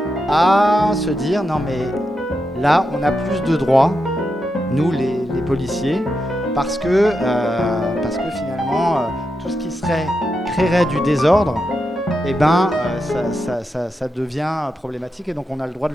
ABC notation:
X:1
M:4/4
L:1/8
Q:"Swing" 1/4=159
K:Bbm
V:1 name="Grand piano"
(3[^D=G^A^d] [Ff] [G=g]- [Gg] [E_G=Ae]3 z2 | z G A _c =c F A c | =d _d =B =A ^G _B =B d | c G z4 c =A |
B _c =c d ^d f d c | d =d e [=ef] e =g [b=b] _b- | b2 z2 =a b (3a g a | b c' d' =d' _d' b f d |
e A _c e =d A z2 |]
V:2 name="Grand piano"
C,,2 [B,C=DE] z [=B,,,^D,]2 [=A,=B,^D^E] z | [B,,,B,,]2 [A,B,CD] z F,,,2 [A,B,CD] z | [=B,,,=B,,]2 [=A,=B,=D] z =E,,2 [^F,^G,D=E] z | G,,2 [G,A,B,F] z [D,,F,]2 [G,A,B,F] z |
[C,,C,]2 [B,CE] z =B,,,2 [^G,=A,=B,^C^D] z | [B,,,B,,]2 [A,B,CDE] z =G,,2 [A,=B,F=G] z | C,,2 [B,CE] z F,,2 [G,=A,EF] z | [B,,,B,,]2 [A,B,CD] z F,,,2 [A,B,CD] z |
F,,2 [F,A,E] z [B,,,=D,]2 [^F,A,B,=D] z |]